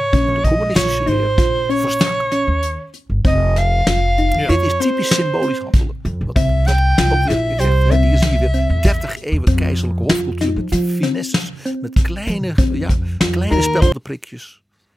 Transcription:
Already playing: upright bass G#2, soprano saxophone C#5
0.13 upright bass A#1, synth arpeggio sound C#4, kick, closed hi-hat
0.44 soprano saxophone D#5, kick, closed hi-hat
0.75 upright bass A#1, synth arpeggio sound F4, soprano saxophone C#5, snare, closed hi-hat
1.06 upright bass G#1, synth arpeggio sound D#4, soprano saxophone C5, closed hi-hat
1.38 upright bass A#1, synth arpeggio sound F4, kick, snare, closed hi-hat
1.69 synth arpeggio sound C#4, soprano saxophone C#5, closed hi-hat
2.01 snare, closed hi-hat
2.31 synth arpeggio sound C#4, snare, closed hi-hat
2.47 upright bass D#2
2.63 closed hi-hat
2.94 closed hi-hat
3.10 upright bass G1
3.25 upright bass F1, synth arpeggio sound C4, soprano saxophone D#5, kick, closed hi-hat
3.56 soprano saxophone F5, snare, closed hi-hat
3.87 upright bass F1, synth arpeggio sound F4, snare, closed hi-hat
4.18 synth arpeggio sound D#4, closed hi-hat
4.34 upright bass F2
4.49 upright bass F2, synth arpeggio sound F4, soprano saxophone C#5, closed hi-hat
4.80 synth arpeggio sound C4, soprano saxophone C5, closed hi-hat
5.11 snare, closed hi-hat
5.42 synth arpeggio sound C4, closed hi-hat
5.74 kick, closed hi-hat
6.05 upright bass F2, closed hi-hat
6.21 upright bass A#1
6.36 upright bass C2, synth arpeggio sound C4, soprano saxophone E5, kick, closed hi-hat
6.67 soprano saxophone G5, snare, closed hi-hat
6.98 upright bass C2, synth arpeggio sound F4, snare, closed hi-hat
7.28 upright bass A#1, synth arpeggio sound E4, soprano saxophone E5, snare, closed hi-hat
7.60 upright bass C2, synth arpeggio sound G4, soprano saxophone C5, closed hi-hat
7.91 synth arpeggio sound C4, soprano saxophone E5, closed hi-hat
8.22 snare, closed hi-hat
8.53 synth arpeggio sound C4, closed hi-hat
8.70 upright bass E2
8.85 kick, closed hi-hat
9.16 closed hi-hat
9.32 upright bass E2
9.47 upright bass F2, synth arpeggio sound C4, kick, closed hi-hat
9.78 closed hi-hat
10.09 upright bass F2, synth arpeggio sound F4, snare, closed hi-hat
10.41 synth arpeggio sound D#4, snare, closed hi-hat
10.56 upright bass F3
10.72 upright bass F3, synth arpeggio sound F4, snare, closed hi-hat
11.03 synth arpeggio sound C4, snare, closed hi-hat
11.34 snare, closed hi-hat
11.66 synth arpeggio sound C4, closed hi-hat
11.96 kick, closed hi-hat
12.27 upright bass F3, closed hi-hat
12.43 upright bass G#2
12.58 upright bass F2, synth arpeggio sound C4, kick, closed hi-hat
12.89 kick, closed hi-hat
13.21 upright bass F2, synth arpeggio sound F4, snare, closed hi-hat
13.51 upright bass D#2, synth arpeggio sound D#4, soprano saxophone A#4, closed hi-hat
13.81 upright bass F2, synth arpeggio sound F4, soprano saxophone C5, kick, closed hi-hat

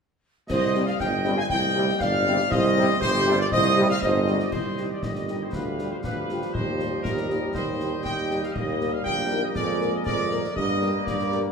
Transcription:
0.49 tuba C2, flute section C5, trumpet section D#5, woodwind section D#5, concert bass drum, snare, crash
0.74 trombone section C3 G3, french horn section G3 C4 G4, snare
0.86 flute section D5, woodwind section F5, trumpet section F5, snare
0.99 tuba G1, flute section D#5, trumpet section G5, woodwind section G5, concert bass drum, snare
1.23 trombone section C3 G3, french horn section G3 C4 G4, snare
1.37 flute section F5, woodwind section G#5, trumpet section G#5
1.48 tuba C2, flute section D#5, woodwind section G5, trumpet section G5, concert bass drum, snare
1.75 trombone section C3 G3, french horn section G3 C4 G4
2.00 tuba G1, flute section D5, trumpet section F5, woodwind section F5, concert bass drum, snare
2.25 trombone section C3 G3, french horn section G3 C4 G4, snare
2.38 snare
2.50 tuba C2, flute section C5, woodwind section D#5, trumpet section D#5, concert bass drum, snare, crash
2.76 trombone section C3 G3, french horn section G3 C4 G4, snare
2.89 snare
3.00 tuba G1, flute section G4, woodwind section C5, trumpet section C5, concert bass drum, snare
3.26 trombone section C3 G3, french horn section G3 C4 G4, snare
3.37 flute section A#4, woodwind section D5, trumpet section D5
3.51 tuba C2, flute section C5, woodwind section D#5, trumpet section D#5, concert bass drum, snare
3.76 trombone section C3 G3, french horn section G3 C4 G4
3.89 flute section D5, woodwind section F5, trumpet section F5
4.01 tuba G1, flute section C5, trumpet section D#5, woodwind section D#5, concert bass drum, snare
4.27 trombone section C3 G3, french horn section G3 C4 G4, snare
4.40 trumpet section D5, snare
4.51 tuba C2, trombone section D#3 G3, woodwind section G4 D#5, trumpet section C5, concert bass drum, crash
4.77 french horn section G3 D#4 G4, snare
4.92 trumpet section D5
5.03 tuba G1, woodwind section G4 D#5, trumpet section D#5, concert bass drum, snare
5.15 snare
5.28 french horn section G3 D#4 G4, snare
5.43 trumpet section C5
5.52 tuba D2, trombone section F3, woodwind section G4 F5, trumpet section B4, concert bass drum, snare
5.79 french horn section G3 F4 G4, snare
5.91 trumpet section C5
6.03 tuba D2, woodwind section G4 F5, trumpet section B4, concert bass drum, snare
6.29 french horn section G3 F4 G4, snare
6.42 snare
6.53 tuba D#2, trombone section G3, woodwind section G4 D#5, trumpet section C5, concert bass drum
6.80 french horn section G3 D#4 G4, snare
7.03 tuba D#2, trumpet section A#4, concert bass drum, snare
7.17 snare
7.29 french horn section G3 D#4 G4, snare
7.54 tuba D#2, trombone section D#3, woodwind section G4 D#5, trumpet section C5, concert bass drum, snare
7.80 french horn section G3 D#4 G4, snare
8.04 tuba D#2, woodwind section G4 D#5, trumpet section G5, concert bass drum, snare
8.30 french horn section G3 D#4 G4, snare
8.43 trumpet section F5, snare
8.53 tuba D#2, trombone section G3 A#3, woodwind section G4 A#4, trumpet section D#5, concert bass drum, crash
8.80 french horn section G3 D#4 A#4, snare
8.93 trumpet section F5
9.04 tuba A#1, woodwind section G4 A#4, trumpet section G5, concert bass drum, snare
9.18 snare
9.31 french horn section G3 D#4 A#4, snare
9.44 trumpet section D#5
9.55 tuba F2, trombone section G#3, woodwind section G#4 A#4, trumpet section D5, concert bass drum, snare
9.81 french horn section G#3 A#3 A#4, snare
9.95 trumpet section D#5
10.05 tuba F2, woodwind section G#4 A#4, trumpet section D5, concert bass drum, snare
10.31 french horn section G#3 A#3 A#4, snare
10.44 snare
10.56 tuba G2, trombone section G3 A#3, woodwind section G4 A#4, trumpet section D#5, concert bass drum
10.81 french horn section G3 A#3 A#4, snare
11.05 tuba G2, trumpet section D5, concert bass drum, snare
11.19 snare
11.32 french horn section G3 A#3 A#4, snare

